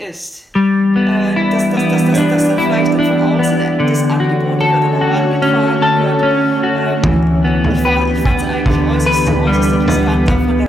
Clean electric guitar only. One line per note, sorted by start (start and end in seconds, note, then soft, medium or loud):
0.55 3.79 G3 medium
0.96 1.76 B3 soft
1.36 2.57 E4 soft
1.77 3.38 B3 soft
2.17 2.98 D4 medium
2.58 3.88 E4 medium
2.99 5.42 D4 medium
3.39 3.88 B3 soft
3.80 7.07 D3 medium
4.20 5.00 F#4 soft
4.61 5.81 A4 soft
5.01 6.62 F#4 soft
5.42 6.22 C#4 medium
5.82 7.12 A4 medium
6.23 7.12 C#4 medium
6.63 7.12 F#4 soft
7.04 10.28 E3 medium
7.44 8.26 B3 soft
7.85 9.06 B4 medium
8.26 9.87 B3 medium
8.66 10.28 D3 medium
9.06 10.66 B4 medium
9.47 10.36 G3 medium
9.88 10.28 B3 soft
10.28 10.66 B3 medium